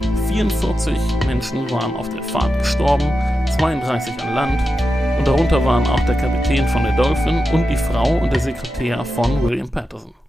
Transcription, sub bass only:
X:1
M:4/4
L:1/16
Q:"Swing 16ths" 1/4=101
K:Ador
V:1 name="Sub bass" clef=bass
A,,,8 A,,, z6 z | B,,,8 z6 A,,,2 | B,,,8 B,,,3 B,,,3 B,,,2 | A,,,8 z6 G,,,2 |]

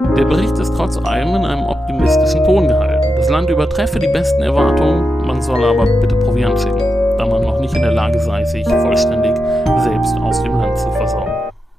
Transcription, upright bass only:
X:1
M:4/4
L:1/8
Q:"Swing" 1/4=62
K:Bbm
V:1 name="Upright bass" clef=bass
B,,,4 D,,4 | D,,4 A,,,3 D,, | E,,4 B,,,3 z |]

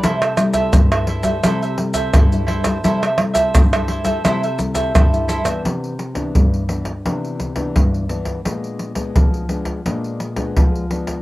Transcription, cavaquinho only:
X:1
M:4/4
L:1/16
Q:1/4=86
K:C
V:1 name="Cavaquinho"
[EAce] [Ace] z [Ace]2 [Ace] [EAce] [Ace] [EAce] [Ace] z [Ace] [EAce]2 [EAce] [Ace] | [EAce] [Ace] z [Ace]2 [Ace] [EAce] [Ace] [EAce] [Ace] z [Ace] [EAce]2 [EAce] [Ace] | z16 | z16 |]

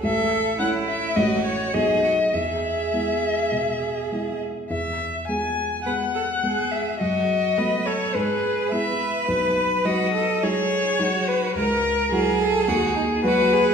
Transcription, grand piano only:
X:1
M:4/4
L:1/8
Q:1/4=105
K:E
V:1 name="Grand piano"
A,,,2 [A,CE]2 [A,,,A,CF]2 [B,,,A,B,F]2 | E,,2 [G,B,E]2 B,,2 [G,B,E]2 | E,,2 [G,B,G]2 [G,B,G]2 [G,B,G]2 | F,,2 [A,B,F]2 G,,2 [G,B,E]2 |
B,,,2 [F,DF]2 [F,DF]2 [F,DF]2 | C,,2 [F,EF]2 D,,2 [F,FB]2 |]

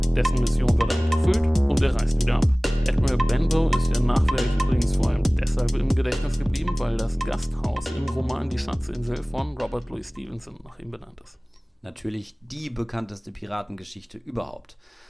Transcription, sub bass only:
X:1
M:4/4
L:1/8
Q:"Swing 16ths" 1/4=138
K:Ebphr
V:1 name="Sub bass" clef=bass
F,,,2 E,,,2 E,,3 D,, | E,,,3 z E,,,4 | F,,,2 E,,,2 G,,,4 | E,,,3 z E,,,4 |
F,,,2 E,,,2 E,,3 D,, | E,,,3 z E,,,4 | F,,,2 E,,,2 B,,,3 E,,, |]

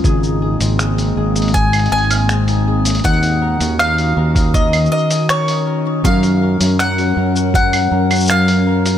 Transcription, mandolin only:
X:1
M:4/4
L:1/8
Q:1/4=80
K:Abmix
V:1 name="Mandolin"
z4 a a3 | g2 f2 e e d2 | f2 g2 g2 f2 |]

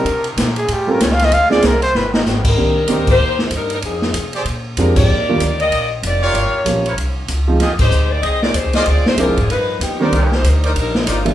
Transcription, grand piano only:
X:1
M:4/4
L:1/8
Q:"Swing" 1/4=191
K:Cm
V:1 name="Grand piano"
z4 z [G,^B,^C^E=A] z2 | z [A,CDFA] z6 | [E,B,CDG] z [E,B,CDG] z4 z | z6 [F,A,CDG]2 |
z [E,G,B,DF] z6 | z2 [F,G,B,_DF] z4 [F,A,CEF] | z8 | z2 [F,A,CD=E] z4 [^D,G,^A,C=D] |
z6 z [=E,G,B,D=E] |]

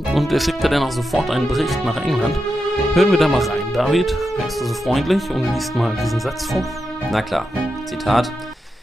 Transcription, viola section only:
X:1
M:4/4
L:1/16
Q:1/4=56
K:C#m
V:1 name="Viola section"
E4 F G F2 G6 A2 | G2 D8- D2 D4 |]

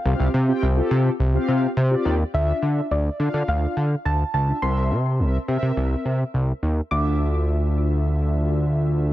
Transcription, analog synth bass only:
X:1
M:4/4
L:1/16
Q:1/4=105
K:Dm
V:1 name="Analog synth bass" clef=bass
C,, C,, C,2 C,,2 C,2 C,,2 C,2 C,2 _E,,2 | D,,2 D,2 D,,2 D, D, D,,2 D,2 D,,2 ^C,,2 | C,,2 C,2 C,,2 C, C, C,,2 C,2 C,,2 _E,,2 | D,,16 |]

